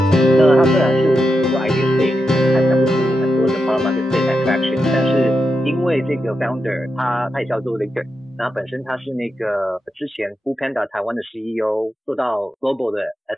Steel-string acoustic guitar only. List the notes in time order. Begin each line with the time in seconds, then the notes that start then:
Already playing: D4 A4 B4
0.11 C3 E3 G3 C4 G4 C5
0.64 C3 E3 G3 C4 G4 C5
1.16 G3 C4 G4 C5
1.43 G3 C4 G4 C5
1.68 C3 E3 G3 C4 G4 C5
1.99 G3 C4 G4 C5
2.28 C3 E3 G3 C4 G4 C5
2.86 C3 E3 G3 C4 G4 C5
3.47 G3 C4 G4 C5
3.78 G3 C4 G4 C5
4.10 C3 E3 G3 C4 G4 C5
4.44 G3 C4 G4 C5
4.77 C3 E3
4.82 G3 C4 E4
4.87 C5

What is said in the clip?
那他虽然是只有 idea stage，可能还看不出很多的 product market fit 和 traction，但是因为这个 founder 他他也叫做 Victor，那本身他是那个之前 Food Panda 台湾的 CEO，做到 global 的